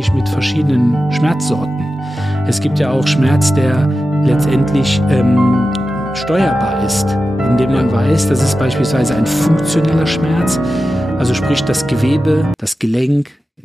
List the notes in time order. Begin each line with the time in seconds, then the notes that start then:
Already playing: B4 G5 B5
0.02 G2 A5
0.20 F#5
0.38 B4
0.57 D3
0.73 B3 A5
0.92 A3 F#5
1.09 B3 B5
1.28 A5
1.44 F#5
1.62 B4
1.80 A5
1.98 F#5
2.17 G2 F#5
2.34 E5
2.51 D5
2.70 D3
2.86 F#5
3.05 D4 E5
3.23 G2 A5
3.41 E5
3.58 D5
3.77 D3
3.95 A5
4.12 D4 E5
4.30 C2 F#5
4.49 E5
4.66 C5
4.84 G2
5.02 F#5
5.18 E5
5.37 C6
5.53 F#5
5.71 E5
5.87 C5
6.06 F#5
6.21 E5
6.39 C2 G5
6.55 D5
6.72 A4
6.90 G2
7.06 G5
7.21 D5
7.38 C2 E5
7.56 D5
7.72 A4
7.89 G2
8.05 E5
8.22 D4 D5
8.39 G1 E5
8.57 B4
8.75 A4
8.91 D2
9.06 E5
9.23 D4 B4
9.40 A1 C#5
9.56 B4
9.73 A4
9.90 E2
10.05 C#4 C#5
10.21 B3 B4
10.41 B1 D#5
10.56 C#5
10.74 G#4
10.92 F#2
11.08 D#4 D#5
11.24 C#4 C#5
11.42 C#2 D#5
11.59 C#5
11.76 A#4
11.92 G#2
12.09 D#4 D#5
12.25 C#4 C#5
12.44 A#1 D5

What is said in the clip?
ich mit verschiedenen Schmerzsorten. Es gibt ja auch Schmerz, der letztendlich ähm, steuerbar ist, indem man ja. weiß, das ist beispielsweise ein funktioneller Schmerz, also sprich das Gewebe, das Gelenk,